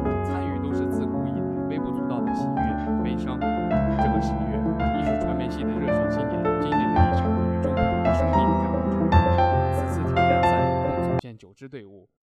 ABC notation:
X:1
M:4/4
L:1/16
Q:1/4=110
K:F#m
V:1 name="Grand piano"
G4 F8- F2 g2 | [K:Dm] g6 f2 e2 g6 | f2 e6 d4 A2 a2 | g6 f2 e2 b6 |
a2 g6 f2 a6 |]
V:2 name="Grand piano" clef=bass
(3F,,2 C2 B,2 (3C2 A,2 C,2 (3F,2 C2 B,2 (3C2 A,2 C,2 | [K:Dm] D,, D A, F,2 D A, F, ^C,, E A, E,2 E A, E, | D,, D A, F,2 D A, F, A,, D A, F,2 D A, F, | F,, C A, F,2 C A, F, E,, C G, E,2 C G, E, |
F,, C F, C,2 C F, C, F, C F, C,2 C F, C, |]